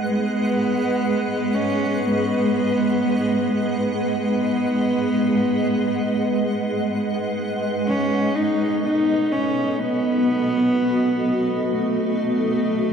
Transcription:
Already playing: G#3 G#4 B4 D#5 F#5
0.10 B3
1.54 C#4
2.05 B3
3.99 B3
7.85 F#3 B3 C#4
8.16 A4
8.35 D#4
8.84 D#4
9.16 F#4
9.32 C#4
9.79 B3
11.73 A3

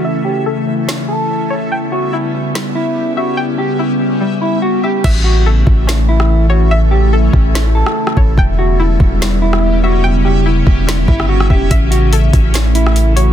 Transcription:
Already playing: C#3 E3 A3 C#4 E4 A4 C#5 E5
0.04 E5
0.25 G4
0.46 A4
0.88 C#4, snare
1.08 A4
1.50 C#5
1.71 C#3 G3 B3 G4 G5
1.92 F#4
2.13 E4
2.54 G3, snare
2.75 E4
3.17 F#4 E5
3.37 G5
3.58 G4
3.79 E4
4.21 G3
4.41 E4
4.62 F#4
4.84 G4 E5
5.04 A1 C#3 E3 A3 C#4 E4 A4 E5, kick, crash
5.24 F#4
5.46 A4
5.67 A1, kick
5.87 C#4, snare
6.09 E4
6.20 cross-stick
6.50 F#4 C#5
6.71 E5
6.91 G4
7.13 A4
7.33 A1, kick
7.55 C#4, snare
7.75 A4
7.86 cross-stick
8.07 cross-stick
8.17 A1 C#5, kick
8.38 E1 G3 B3 G4 G5, kick
8.59 F#4
8.80 E4
9.00 E1, kick
9.21 G3, snare
9.42 E4
9.53 cross-stick
9.84 F#4 E5
10.04 G5
10.25 G4
10.46 E4
10.67 E1, kick
10.87 G3, snare
11.08 G1 E4, kick
11.20 cross-stick
11.29 F#4
11.40 cross-stick
11.50 E1 G4 E5, kick
11.71 A1 E3 A3 E4 A4 E5, kick, closed hi-hat
11.91 F#4, closed hi-hat
12.13 A4, closed hi-hat
12.33 A1, kick, closed hi-hat
12.54 C#4, snare, closed hi-hat
12.75 E4, closed hi-hat
12.87 cross-stick
12.96 closed hi-hat
13.16 F#4 C#5, closed hi-hat

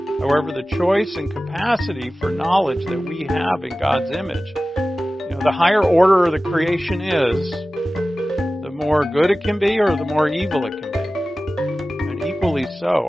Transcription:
0.07 G4 A5, djembe slap
0.19 djembe tone, djembe bass
0.29 C4, djembe slap
0.50 D5
0.72 E4 G4, djembe slap, djembe tone, djembe bass
0.83 djembe slap
0.95 F4
1.15 G4, djembe slap
1.26 djembe tone, djembe bass
1.36 D3 A4
1.58 djembe slap
1.79 D4, djembe bass
2.02 djembe slap
2.21 F3 A4, djembe tone, djembe bass
2.43 D5, djembe slap
2.66 G4, djembe slap
2.76 djembe tone, djembe bass
2.86 F3 F4, djembe slap
2.98 djembe slap
3.07 G4
3.19 djembe slap
3.29 C4 A4, djembe slap, djembe tone, djembe bass
3.70 F5, djembe slap
3.83 djembe tone, djembe bass
3.92 A#3 C5 F5
4.13 D5, djembe slap
4.25 djembe tone
4.34 A#4, djembe bass
4.56 A#4 G5, djembe slap
4.76 C4 C5, djembe tone, djembe bass
4.98 G4 A5, djembe slap
5.20 D5, djembe slap
5.31 djembe tone, djembe bass
5.41 C4, djembe slap
5.61 D5
5.73 djembe slap
5.82 G4 A4, djembe slap, djembe tone, djembe bass
6.04 G4
6.25 A4, djembe slap
6.36 djembe tone, djembe bass
6.45 D3 F4 A4
6.67 F4, djembe slap
6.79 djembe tone
6.88 D4, djembe bass
7.11 G4 A#4, djembe slap
7.31 F3 A4, djembe tone, djembe bass
7.52 D5, djembe slap
7.73 G4 A#4, djembe slap
7.85 djembe tone, djembe bass
7.95 F3 A4, djembe slap
8.17 G4 A#4
8.28 C5, djembe slap
8.38 C4, djembe slap, djembe tone, djembe bass
8.81 F5, djembe slap
8.92 djembe tone, djembe bass
9.02 A#3 F5
9.24 D5, djembe slap
9.34 djembe tone
9.44 A#4, djembe bass
9.65 G5, djembe slap
9.87 C4 F5, djembe tone, djembe bass
9.98 E5, djembe slap
10.08 D5, djembe slap
10.19 C5
10.29 D5
10.40 C5, djembe tone, djembe bass
10.51 C4 A#4, djembe slap
10.62 A4
10.72 A#4
10.83 C5
10.93 G4 D5 E5, djembe slap, djembe tone, djembe bass
11.04 E5, djembe slap
11.15 E4 D5
11.26 F4
11.37 G4, djembe slap
11.47 A4, djembe slap, djembe tone, djembe bass
11.57 D3 D4 C5, djembe slap
11.68 E4, djembe slap
11.79 F4, djembe slap
11.90 G4, djembe tone
11.99 D4 E4, djembe slap, djembe bass
12.10 F4
12.20 G4 D5, djembe slap
12.31 F4, djembe slap
12.41 F3 E5, djembe tone, djembe bass
12.63 D5, djembe slap

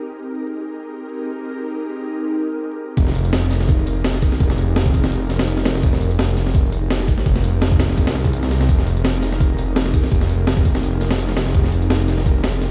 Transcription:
0.12 C4 D#4 G4 G#4 A#4
2.97 F1 C4 D#4 G4 G#4 A#4, kick, closed hi-hat
3.07 snare
3.15 closed hi-hat
3.25 closed hi-hat
3.33 snare, closed hi-hat
3.51 F1, snare, closed hi-hat
3.60 snare
3.69 kick, closed hi-hat
3.87 closed hi-hat
4.04 snare, closed hi-hat
4.14 snare
4.22 kick, closed hi-hat
4.32 snare
4.40 F1 C4 D#4 G4 G#4 A#4, kick, closed hi-hat
4.50 snare
4.58 closed hi-hat
4.76 snare, closed hi-hat
4.86 kick
4.94 F1, kick, closed hi-hat
5.04 snare
5.12 closed hi-hat
5.30 F1, snare, closed hi-hat
5.39 snare
5.48 closed hi-hat
5.57 snare
5.65 snare, closed hi-hat
5.75 snare
5.83 F1 C4 D#4 G4 G#4 A#4, kick, closed hi-hat
5.93 snare
6.01 closed hi-hat
6.11 closed hi-hat
6.19 snare, closed hi-hat
6.37 F1, snare, closed hi-hat
6.47 snare
6.55 kick, closed hi-hat
6.72 closed hi-hat
6.90 snare, closed hi-hat
7.00 snare
7.08 kick, closed hi-hat
7.18 snare
7.26 F1 C4 D#4 G4 G#4 A#4, kick, closed hi-hat
7.36 snare
7.44 closed hi-hat
7.62 snare, closed hi-hat
7.71 kick
7.80 F1, snare, closed hi-hat
7.89 snare
7.97 C2, kick, closed hi-hat
8.07 snare, closed hi-hat
8.15 snare
8.25 kick, closed hi-hat
8.33 closed hi-hat
8.43 snare
8.51 snare, closed hi-hat
8.61 snare
8.69 F1 C4 D#4 G4 G#4 A#4, kick, closed hi-hat
8.79 snare
8.87 closed hi-hat
8.97 closed hi-hat
9.05 snare, closed hi-hat
9.22 F1, snare, closed hi-hat
9.32 snare
9.40 kick, closed hi-hat
9.58 closed hi-hat
9.76 snare, closed hi-hat
9.86 snare
9.94 kick, closed hi-hat
10.04 snare
10.12 F1 C4 D#4 G4 G#4 A#4, kick, closed hi-hat
10.21 snare
10.29 closed hi-hat
10.47 snare, closed hi-hat
10.57 kick
10.65 F1, kick, closed hi-hat
10.75 snare
10.83 closed hi-hat
11.01 F1, snare, closed hi-hat
11.11 snare
11.19 closed hi-hat
11.29 snare
11.37 snare, closed hi-hat
11.46 snare
11.54 F1 C4 D#4 G4 G#4 A#4, kick, closed hi-hat
11.64 snare
11.72 closed hi-hat
11.82 closed hi-hat
11.90 snare, closed hi-hat
12.08 F1, snare, closed hi-hat
12.18 snare
12.26 kick, closed hi-hat
12.44 snare, closed hi-hat
12.62 snare, closed hi-hat

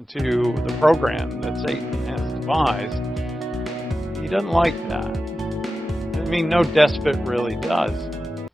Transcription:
0.19 B1 B2 D#3 B3 D#4 F#4 D#5, kick, closed hi-hat
0.32 closed hi-hat
0.44 B3, closed hi-hat
0.56 B1 B3 D#4 F#4 D#5, kick, closed hi-hat
0.69 F#4, snare, closed hi-hat
0.82 closed hi-hat
0.93 C#2 B3 D#4 F#4 D#5, closed hi-hat
1.06 closed hi-hat
1.18 B3, kick, closed hi-hat
1.31 closed hi-hat
1.43 B1 B3 D#4 F#4 D#5, closed hi-hat
1.55 closed hi-hat
1.68 D#4, snare, closed hi-hat
1.80 closed hi-hat
1.92 C2 B3 D#4 F#4 C#5, kick, open hi-hat
2.06 closed hi-hat
2.17 B1 B2 D#3 B3 D#4 F#4 D#5, kick, closed hi-hat
2.30 closed hi-hat
2.42 B3, closed hi-hat
2.54 B1 B3 D#4 F#4 D#5, kick, closed hi-hat
2.67 F#4, snare, closed hi-hat
2.80 closed hi-hat
2.91 B1 B3 D#4 F#4 D#5, kick, closed hi-hat
3.04 closed hi-hat
3.16 B2 B3, kick, closed hi-hat
3.29 closed hi-hat
3.40 B3 D#4 F#4 D#5, closed hi-hat
3.53 B1, closed hi-hat
3.66 D#4, snare, closed hi-hat
3.79 closed hi-hat
3.90 F#1 E3 A3 E4 F#4 C#5, kick, open hi-hat
4.03 closed hi-hat
4.15 E3, closed hi-hat
4.27 closed hi-hat
4.40 A3, closed hi-hat
4.52 F#1 A3 E4 F#4 C#5, kick, closed hi-hat
4.65 A4, snare, closed hi-hat
4.78 closed hi-hat
4.89 F#1 A3 C#4 E4 F#4 C#5, closed hi-hat
5.02 closed hi-hat
5.15 A3, kick, closed hi-hat
5.27 closed hi-hat
5.39 G#1 A3 E4 F#4 A4 C#5, closed hi-hat
5.51 closed hi-hat
5.64 C#4, snare, closed hi-hat
5.76 closed hi-hat
5.88 G1 A3 E4 F#4 C#5, kick, open hi-hat
6.01 closed hi-hat
6.13 F#1 E3 A3 E4 F#4 C#5, kick, closed hi-hat
6.26 closed hi-hat
6.38 A3, closed hi-hat
6.51 F#1 A3 E4 F#4 C#5, closed hi-hat
6.63 A4, snare, closed hi-hat
6.77 closed hi-hat
6.88 F#1 A3 C#4 E4 F#4 C#5, kick, closed hi-hat
7.01 closed hi-hat
7.13 F#2 A3 D#5 F#5, kick, closed hi-hat
7.26 closed hi-hat
7.38 A4 B4 D#5, closed hi-hat
7.50 F#1, closed hi-hat
7.63 C#4 A4 C#5, snare, closed hi-hat
7.75 closed hi-hat
7.87 G#1 G#2 E3 B3 E4 G#4 D#5, kick, open hi-hat
8.01 closed hi-hat
8.13 E3, closed hi-hat
8.25 closed hi-hat
8.37 B3, closed hi-hat

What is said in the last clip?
to the program that Satan has devised, he doesn't like that. I mean, no despot really does.